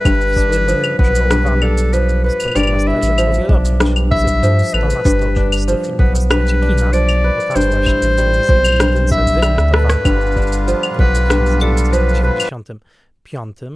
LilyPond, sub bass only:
\new Staff \with { instrumentName = "Sub bass" } { \clef bass \time 4/4 \key g \mixolydian \tempo 4 = 96 g,,4 r8 b,,2 r8 | g,,8 r16 a,,8 r16 b,,4. g,16 r16 a,,16 r16 | g,,4 r8 b,,2 r8 | g,,8 r16 a,,8 r16 b,,4.~ b,,16 d,8 r16 |
g,,4 r8 b,,2 r8 | }